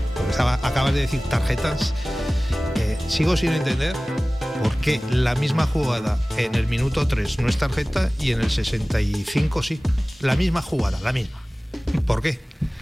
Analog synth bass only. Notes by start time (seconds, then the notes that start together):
0.16 D1
0.30 D1
0.40 D2
0.63 D1
0.77 D1
0.87 D2
1.11 E1
1.24 E1
1.34 E2
1.58 E1
1.72 E1
1.81 E2
2.05 E1
2.19 E1
2.29 E2
2.52 E1
2.66 E1
2.76 E2
3.00 E1
3.13 E1
3.23 C2
3.47 C3
3.61 C3
3.70 C2
3.94 C3
4.08 C3
4.18 C2
4.41 C3
4.55 C3
4.65 C2
4.89 A2
5.02 A2
5.12 A1
5.36 A2
5.50 A2
5.60 A1
5.83 A2
5.97 A2
6.07 A1
6.30 A2
6.44 A2
6.54 A1
6.78 D1
6.91 D1
7.01 D2
7.25 D1
7.39 D1
7.49 D2
7.72 D1
7.86 D1
7.96 D2
8.19 D1
8.33 D1
8.43 D2
8.67 E1
8.80 E1
10.79 A1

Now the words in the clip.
porque estaba- acabas de decir tarjetas. Eh, sigo sin entender por qué la misma jugada en el minuto 3 no es tarjeta y en el 65 sí. La misma jugada, la misma. ¿Por qué?